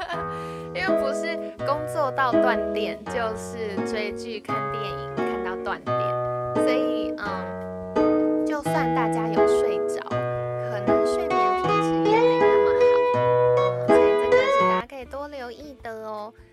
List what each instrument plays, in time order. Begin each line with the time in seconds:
0.12 nylon-string guitar E2
0.87 nylon-string guitar G#3 B3 E4
1.59 nylon-string guitar B2
2.32 nylon-string guitar G#3 B3 E4
3.06 nylon-string guitar F#2
3.77 nylon-string guitar A#3 C#4 F#4
4.48 nylon-string guitar C#3
5.17 nylon-string guitar A#3 C#4 F#4
5.86 nylon-string guitar B2
6.55 nylon-string guitar B3 D#4 A4
7.25 nylon-string guitar F#2
7.95 nylon-string guitar B3 D#4 A4
8.65 nylon-string guitar E3
9.36 nylon-string guitar B3 E4 G#4
10.11 nylon-string guitar B2
10.87 nylon-string guitar B3 E4 G#4
11.30 twelve-string acoustic guitar F#4
11.64 nylon-string guitar E3
11.69 twelve-string acoustic guitar G#4
12.05 twelve-string acoustic guitar B4
12.40 nylon-string guitar B3 E4 G#4
12.81 twelve-string acoustic guitar B4
13.14 nylon-string guitar B2
13.57 twelve-string acoustic guitar C#5
13.88 nylon-string guitar B3 E4 G#4
13.95 twelve-string acoustic guitar B4
14.32 twelve-string acoustic guitar C#5
14.60 nylon-string guitar F#3